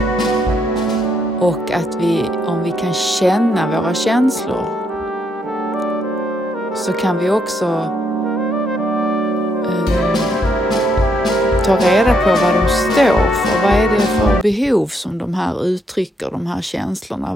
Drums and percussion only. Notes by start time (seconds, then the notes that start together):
0.19 snare
0.33 snare
0.47 kick
0.75 snare
0.88 snare
9.87 kick, crash
10.14 snare
10.29 snare
10.42 kick
10.70 snare
10.97 kick
11.25 snare
11.52 kick
11.79 snare
11.94 snare
12.07 kick
12.34 snare
12.62 kick
12.89 snare
13.04 snare
13.17 kick
13.44 snare
13.72 kick
13.98 snare
14.13 snare
14.26 kick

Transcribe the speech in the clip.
Och att vi, om vi kan känna våra känslor så kan vi också eh, ta reda på vad de står för. Vad är det för behov som de här uttrycker, de här känslorna?